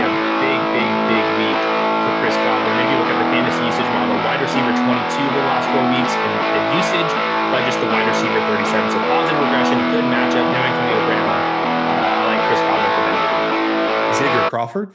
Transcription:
0.05 0.77 A2 loud
0.05 0.78 E3 loud
0.05 0.78 A3 loud
0.79 1.14 A2 medium
0.79 1.15 E3 medium
0.79 1.16 A3 medium
1.15 1.52 A2 medium
1.15 1.53 E3 medium
1.15 1.53 A3 loud
1.53 2.27 A2 medium
1.53 2.28 E3 loud
1.53 2.28 A3 loud
2.28 2.65 A2 medium
2.28 2.66 E3 loud
2.28 2.66 A3 loud
2.66 3.02 A2 medium
2.66 3.02 E3 loud
2.66 3.02 A3 loud
3.04 3.40 E2 loud
3.04 3.41 B2 loud
3.04 3.42 E3 loud
3.41 3.78 E2 medium
3.41 3.78 B2 loud
3.41 3.80 E3 loud
3.79 4.15 E2 medium
3.79 4.16 B2 medium
3.79 4.18 E3 medium
4.17 4.53 E2 medium
4.17 4.53 B2 loud
4.17 4.55 E3 loud
4.54 4.91 E2 loud
4.54 4.92 B2 medium
4.54 4.93 E3 loud
4.92 5.29 E2 loud
4.92 5.29 B2 loud
4.92 5.31 E3 loud
5.30 5.65 E2 loud
5.30 5.66 B2 loud
5.30 5.67 E3 medium
5.67 6.02 E2 loud
5.67 6.02 B2 loud
5.67 6.03 E3 loud
6.03 6.40 A2 loud
6.03 6.41 E3 loud
6.03 6.41 A3 loud
6.41 6.77 A2 loud
6.41 6.79 E3 loud
6.41 6.78 A3 loud
6.78 7.15 A2 medium
6.78 7.16 E3 loud
6.78 7.16 A3 loud
7.16 7.53 A2 loud
7.16 7.54 E3 loud
7.16 7.54 A3 loud
7.54 7.89 A2 loud
7.54 7.90 E3 loud
7.54 7.90 A3 loud
7.90 8.26 A2 loud
7.90 8.28 E3 loud
7.90 8.27 A3 loud
8.28 8.64 A2 medium
8.28 8.66 E3 loud
8.28 8.65 A3 loud
8.65 9.01 A2 medium
8.65 9.03 E3 loud
8.65 9.01 A3 loud
9.03 9.39 E2 loud
9.03 9.40 B2 loud
9.03 9.41 E3 loud
9.40 9.76 E2 loud
9.40 9.76 B2 loud
9.40 9.78 E3 loud
9.77 10.13 E2 loud
9.77 10.14 B2 loud
9.77 10.15 E3 loud
10.14 10.51 E2 loud
10.14 10.52 B2 loud
10.14 10.53 E3 loud
10.52 10.88 E2 medium
10.52 10.89 B2 loud
10.52 10.90 E3 loud
10.89 11.25 E2 loud
10.89 11.26 B2 loud
10.89 11.27 E3 loud
11.26 11.62 E2 medium
11.26 11.63 B2 medium
11.26 11.64 E3 loud
11.64 11.99 E2 medium
11.64 11.99 B2 medium
11.64 12.02 E3 loud
12.01 12.37 A2 loud
12.01 12.39 E3 loud
12.01 12.39 A3 loud
12.39 12.75 A2 loud
12.39 12.77 E3 loud
12.39 12.76 A3 loud
12.76 13.12 A2 loud
12.76 13.14 E3 medium
12.76 13.13 A3 loud
13.13 13.50 A2 loud
13.13 13.52 E3 loud
13.13 13.51 A3 loud
13.51 13.86 A2 medium
13.51 13.88 E3 loud
13.51 13.87 A3 loud
13.87 14.24 A2 loud
13.87 14.25 E3 loud
13.87 14.25 A3 loud
14.25 14.49 A2 medium
14.25 14.49 E3 medium
14.25 14.49 A3 loud

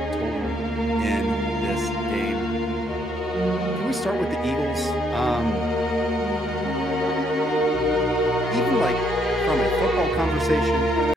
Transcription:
0.00 0.43 D#2 soft
0.00 0.43 G#4 soft
0.00 0.43 D#5 soft
0.06 0.47 D#4 medium
0.46 2.91 D2 soft
0.46 1.27 A#3 medium
0.46 2.87 F4 soft
0.46 4.10 A#4 soft
0.46 1.66 A#4 soft
0.46 2.86 F5 soft
1.27 1.68 G#3 soft
1.67 2.88 A#3 soft
1.67 2.10 F4 soft
2.09 2.49 F#4 soft
2.51 2.91 F4 soft
2.90 7.80 D#2 soft
2.90 4.10 F#4 soft
2.90 4.12 F#4 soft
2.90 4.10 A#4 soft
2.90 4.11 D#5 soft
3.32 3.51 F#3 soft
3.53 3.73 G#3 soft
3.73 4.13 A#3 medium
4.12 4.75 B3 medium
4.12 5.31 G#4 soft
4.12 5.36 G#4 soft
4.12 7.79 D#5 soft
4.76 4.95 C#4 soft
4.95 5.34 D#4 medium
5.34 6.21 A#3 medium
5.34 10.15 F#4 soft
5.34 10.15 A#4 soft
5.34 8.96 A#4 medium
5.34 10.15 F#5 soft
6.20 6.63 G#3 medium
6.63 7.44 C#4 medium
7.44 8.41 D#4 medium
7.81 10.15 B1 medium
7.81 10.14 D#5 soft
8.42 8.61 F4 medium
8.59 8.99 F#4 medium
8.99 9.79 G#4 medium
8.99 10.19 B4 medium
9.78 10.19 F#4 medium
10.19 11.14 D2 medium
10.19 10.96 F4 medium
10.19 11.14 F4 medium
10.19 11.14 A#4 medium
10.19 11.14 A#5 medium
10.98 11.14 D#4 medium

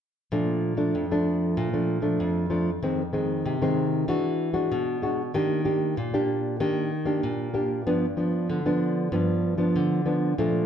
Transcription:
0.32 0.91 A#2 medium
0.32 0.74 F3 medium
0.32 0.74 A3 soft
0.32 0.74 D4 medium
0.77 1.04 F3 medium
0.77 1.04 A3 medium
0.77 1.05 D4 medium
0.95 1.54 F2 medium
1.11 1.69 F3 medium
1.11 1.69 A3 medium
1.11 1.69 D4 medium
1.57 2.17 A#2 medium
1.73 2.00 F3 medium
1.73 2.00 A3 medium
1.73 2.00 D4 medium
2.02 2.45 F3 medium
2.02 2.45 A3 medium
2.02 2.46 D4 medium
2.20 2.80 F2 medium
2.50 2.69 F3 medium
2.50 2.69 A3 soft
2.50 2.70 D4 medium
2.83 3.43 F2 medium
2.83 3.01 D#3 medium
2.83 3.02 G#3 medium
2.83 3.02 C4 medium
3.13 3.56 D#3 soft
3.13 3.56 G#3 medium
3.13 3.56 C4 medium
3.46 4.05 C3 medium
3.62 4.04 D#3 medium
3.62 4.04 G#3 medium
3.62 4.04 C4 medium
4.08 4.68 E3 medium
4.08 4.51 G#3 medium
4.08 4.51 D4 medium
4.08 4.51 F#4 medium
4.53 4.97 G#3 medium
4.53 4.97 D4 medium
4.53 4.97 F#4 medium
4.72 5.31 B2 medium
5.02 5.21 G#3 medium
5.02 5.21 D4 soft
5.02 5.22 F#4 soft
5.34 5.94 D#3 medium
5.34 5.61 A#3 medium
5.34 5.61 D4 medium
5.34 5.61 G4 medium
5.65 5.95 A#3 medium
5.65 5.95 D4 medium
5.65 5.95 G4 medium
5.97 6.57 A#2 medium
6.14 6.56 A#3 medium
6.14 6.56 D4 medium
6.14 6.56 G4 medium
6.60 7.20 D#3 medium
6.60 6.90 A#3 medium
6.60 6.90 D4 medium
6.60 6.90 G4 medium
7.05 7.49 A#3 medium
7.05 7.49 D4 medium
7.05 7.49 G4 medium
7.23 7.83 A#2 medium
7.54 7.81 A#3 soft
7.54 7.81 D4 soft
7.54 7.81 G4 medium
7.87 8.46 G2 medium
7.87 8.05 F3 medium
7.87 8.05 B3 medium
7.87 8.05 D4 medium
8.17 8.60 F3 medium
8.17 8.60 B3 medium
8.17 8.60 D4 medium
8.49 9.09 D3 medium
8.66 9.08 F3 medium
8.66 9.08 B3 medium
8.66 9.08 D4 medium
9.12 9.72 G2 medium
9.12 9.54 F3 soft
9.12 9.54 B3 soft
9.12 9.55 D4 medium
9.58 10.01 F3 medium
9.58 10.01 B3 medium
9.58 10.01 D4 medium
9.76 10.35 D3 medium
10.05 10.33 F3 soft
10.05 10.33 B3 soft
10.05 10.33 D4 medium
10.38 10.66 A#2 medium
10.38 10.66 F3 medium
10.38 10.66 A3 medium
10.38 10.66 D4 medium

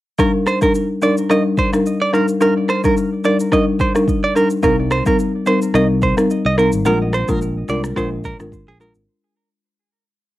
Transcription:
0.19 0.58 G3 medium
0.19 0.58 D4 medium
0.19 0.58 D#4 medium
0.19 0.58 A#4 medium
0.19 0.31 A#4 medium
0.19 kick loud
0.19 shaker medium
0.47 0.59 C5 medium
0.47 cross-stick loud
0.47 shaker medium
0.61 0.81 G3 medium
0.61 0.82 D4 medium
0.61 0.82 D#4 medium
0.61 0.82 A#4 medium
0.61 0.72 A#4 medium
0.61 kick medium
0.61 shaker medium
0.75 shaker medium
1.02 1.23 G3 medium
1.02 1.23 D4 medium
1.02 1.24 D#4 medium
1.02 1.24 A#4 medium
1.02 1.15 D5 medium
1.02 shaker medium
1.18 shaker medium
1.30 1.69 G3 medium
1.30 1.69 D4 medium
1.30 1.69 D#4 medium
1.30 1.70 A#4 loud
1.30 1.42 D#5 medium
1.30 cross-stick medium
1.30 shaker medium
1.58 1.70 C5 medium
1.58 kick medium
1.58 shaker soft
1.73 1.93 G3 medium
1.73 1.93 D4 medium
1.73 1.93 D#4 medium
1.73 1.93 A#4 medium
1.73 cross-stick medium
1.73 shaker medium
1.86 shaker medium
2.02 2.11 D5 medium
2.13 2.34 G3 medium
2.13 2.34 D4 medium
2.13 2.35 D#4 medium
2.13 2.35 A#4 medium
2.13 2.26 A#4 medium
2.13 cross-stick medium
2.13 shaker medium
2.28 shaker medium
2.41 2.80 G3 medium
2.41 2.80 D4 medium
2.41 2.80 D#4 medium
2.41 2.81 A#4 medium
2.41 2.53 A#4 medium
2.41 shaker medium
2.69 2.81 C5 medium
2.69 cross-stick loud
2.69 shaker medium
2.84 3.04 G3 medium
2.84 3.04 D4 medium
2.84 3.04 D#4 medium
2.84 3.04 A#4 medium
2.84 2.94 A#4 medium
2.84 kick loud
2.84 shaker medium
2.97 shaker medium
3.24 3.45 G3 medium
3.24 3.46 D4 medium
3.24 3.46 D#4 medium
3.24 3.46 A#4 medium
3.24 3.37 D5 medium
3.24 shaker medium
3.40 shaker medium
3.52 3.91 G3 medium
3.52 3.92 D4 medium
3.52 3.92 D#4 medium
3.52 3.92 A#4 loud
3.52 3.64 D#5 medium
3.52 kick medium
3.52 cross-stick medium
3.52 shaker medium
3.80 3.92 C5 medium
3.80 kick medium
3.80 shaker soft
3.95 4.15 G3 medium
3.95 4.15 D4 medium
3.95 4.15 D#4 medium
3.95 4.15 A#4 medium
3.95 cross-stick medium
3.95 shaker medium
4.08 kick medium
4.08 shaker medium
4.24 4.33 D5 medium
4.35 4.57 G3 medium
4.35 4.57 D4 medium
4.35 4.57 D#4 medium
4.35 4.57 A#4 medium
4.35 4.48 A#4 medium
4.35 shaker medium
4.50 shaker medium
4.63 5.00 C2 loud
4.63 5.02 G3 medium
4.63 5.03 C4 medium
4.63 5.03 D#4 medium
4.63 5.03 A#4 medium
4.63 4.75 A#4 medium
4.63 kick loud
4.63 shaker medium
4.91 5.03 C5 medium
4.91 cross-stick loud
4.91 shaker medium
5.06 5.26 G3 medium
5.06 5.26 C4 medium
5.06 5.26 D#4 medium
5.06 5.26 A#4 medium
5.06 5.16 A#4 medium
5.06 kick loud
5.06 shaker medium
5.19 shaker medium
5.46 5.68 G3 medium
5.46 5.68 C4 medium
5.46 5.68 D#4 medium
5.46 5.68 A#4 medium
5.46 5.59 C5 medium
5.46 shaker medium
5.62 shaker medium
5.74 6.11 C2 loud
5.74 6.14 G3 medium
5.74 6.14 C4 medium
5.74 6.14 D#4 medium
5.74 6.14 A#4 loud
5.74 5.87 D#5 medium
5.74 cross-stick medium
5.74 shaker medium
6.02 6.14 C5 medium
6.02 kick medium
6.02 shaker soft
6.17 6.37 G3 medium
6.17 6.37 C4 medium
6.17 6.37 D#4 medium
6.17 6.37 A#4 medium
6.17 cross-stick loud
6.17 shaker medium
6.30 shaker medium
6.45 6.69 C2 medium
6.45 6.55 D#5 medium
6.57 6.79 G3 medium
6.57 6.79 C4 medium
6.57 6.79 D#4 medium
6.57 6.79 A#4 medium
6.57 6.70 A#4 medium
6.57 cross-stick medium
6.57 shaker medium
6.72 6.84 G#1 medium
6.72 shaker medium
6.85 7.23 A#1 loud
6.85 7.25 G#3 medium
6.85 7.25 D4 medium
6.85 7.25 F4 medium
6.85 7.25 A#4 loud
6.85 6.98 A#4 medium
6.85 shaker medium
7.13 7.30 C5 medium
7.13 cross-stick loud
7.13 shaker medium
7.28 7.63 A#1 medium
7.28 7.48 G#3 medium
7.28 7.48 D4 medium
7.28 7.48 F4 medium
7.28 7.48 A#4 medium
7.28 7.39 A#4 medium
7.28 kick loud
7.28 shaker medium
7.41 shaker medium
7.68 7.93 C2 medium
7.68 7.90 G#3 medium
7.68 7.90 D4 medium
7.68 7.90 F4 medium
7.68 7.90 A#4 medium
7.68 7.81 D5 medium
7.68 shaker medium
7.84 cross-stick medium
7.84 shaker medium
7.96 8.34 A#1 medium
7.96 8.36 G#3 medium
7.96 8.36 D4 medium
7.96 8.36 F4 medium
7.96 8.36 A#4 loud
7.96 8.09 C5 medium
7.96 kick loud
7.96 cross-stick medium
7.96 shaker medium
8.24 8.37 A#4 medium
8.24 kick loud
8.24 shaker soft
8.39 8.64 G#1 medium
8.39 8.59 G#3 medium
8.39 8.59 D4 medium
8.39 8.60 F4 medium
8.39 8.60 A#4 medium
8.39 cross-stick medium
8.39 shaker medium
8.52 kick medium
8.52 shaker medium
8.68 8.91 A#1 medium
8.68 8.78 G#4 medium
8.80 9.01 G#3 medium
8.80 9.01 D4 medium
8.80 9.01 F4 medium
8.80 9.01 A#4 medium
8.80 8.92 A#4 medium
8.80 shaker medium
8.95 9.06 G#1 medium
8.95 shaker medium

